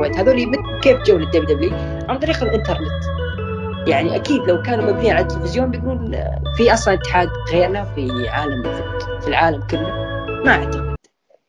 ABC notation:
X:1
M:4/4
L:1/8
Q:"Swing" 1/4=110
K:F#m
V:1 name="Tonewheel organ"
E G (3c e d c2 z2 | e d c B A c ^B =B- | B4 z3 d- | d B3 z d2 B- |
B2 z c2 A3 |]
V:2 name="Hollow-body jazz guitar"
z6 [E,A,C] z | z6 [E,A,C] z | z [^E,B,=E]3 z4 | z3 [F,A,D] z3 [E,A,C] |
z3 [E,A,C]3 [E,A,C] z |]
V:3 name="Tonewheel organ" clef=bass
F,,, F,,, A,,,2 E,,2 D,, D,, | C,,2 E,,2 F,,2 A,, A,, | G,,2 C,,2 E,,2 C,,2 | B,,,2 A,,,2 G,,,2 A,,,2 |
F,,,2 G,,,2 A,,, A,,, C,,2 |]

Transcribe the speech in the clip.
Cruiserweight. هذول كيف جو لل WWE عن طريق الإنترنت. يعني أكيد لو كانوا مبنيين على التلفزيون بيقولون في أصلا اتحاد غيرنا في عالم في العالم كله. ما أعتقد.